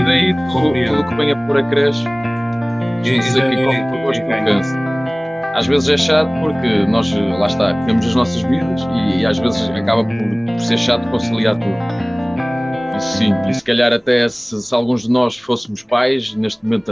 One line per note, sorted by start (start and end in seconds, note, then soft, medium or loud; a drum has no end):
0.00 1.12 F2 medium
0.00 0.56 F3 medium
0.00 0.36 C4 medium
0.00 0.93 G4 medium
0.38 1.12 C4 medium
0.57 1.10 F3 medium
0.94 1.10 A4 medium
1.11 2.23 A#2 medium
1.11 2.05 F4 medium
1.50 2.60 D4 medium
2.06 2.24 F4 medium
2.24 3.37 A#2 medium
2.24 3.18 F4 medium
2.62 3.35 D4 medium
2.81 3.35 F3 medium
3.18 3.35 G4 medium
3.37 3.93 C3 medium
3.37 4.31 G4 medium
3.74 4.85 E4 medium
3.94 5.05 E3 medium
4.33 4.50 G4 medium
4.50 5.06 C3 medium
4.50 4.58 F4 medium
4.58 5.42 G4 soft
4.86 5.59 E4 medium
5.06 5.60 E3 medium
5.43 5.60 G4 medium
5.61 6.74 F2 medium
5.99 7.11 F3 medium
5.99 6.36 A3 medium
6.19 6.54 C4 soft
6.35 7.11 C3 medium
6.35 7.11 A3 soft
6.55 7.29 C4 medium
6.74 7.87 F2 medium
7.11 8.24 F3 medium
7.11 7.48 A3 medium
7.30 7.68 C4 medium
7.49 7.84 C3 medium
7.49 7.85 A3 medium
7.69 8.43 C4 medium
7.88 8.97 F2 medium
8.24 9.36 F3 medium
8.44 8.80 C4 medium
8.61 9.36 C3 medium
8.61 9.36 A3 soft
8.81 10.12 C4 medium
8.98 9.54 F2 medium
9.37 10.10 F3 medium
9.37 10.10 A3 medium
9.55 9.73 F2 medium
9.74 9.92 G2 medium
9.93 10.12 A2 medium
10.10 10.86 A#2 medium
10.48 11.60 F3 medium
10.48 10.86 A#3 medium
10.68 11.05 D4 medium
10.87 11.24 F2 medium
10.87 11.60 A#3 medium
11.06 11.80 D4 medium
11.23 11.98 A#2 medium
11.61 12.34 F3 medium
11.61 11.99 A#3 medium
11.80 11.89 C4 medium
11.89 12.17 D4 medium
11.99 12.36 F2 medium
11.99 12.35 A#3 medium
12.19 12.35 D4 medium
12.37 12.74 C3 medium
12.37 12.73 E3 soft
12.37 12.93 E4 medium
12.37 13.59 G4 medium
12.37 muted clean electric guitar stroke medium
12.74 13.59 E3 medium
12.74 13.14 C4 soft
12.94 13.30 E4 medium
13.14 13.50 G2 medium
13.14 13.59 C4 soft
13.31 13.59 E4 medium
13.49 13.59 C3 medium